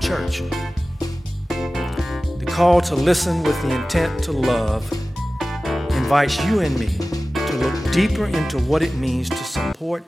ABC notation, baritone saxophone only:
X:1
M:4/4
L:1/8
Q:1/4=123
K:C
V:1 name="Baritone saxophone" clef=bass
F,, z6 E,, | C, z4 z A,, G,, | G,, z6 E,, | D,, z4 z A,, ^F,, |
C, z6 G,, |]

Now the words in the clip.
church. The call to listen with the intent to love invites you and me to look deeper into what it means to support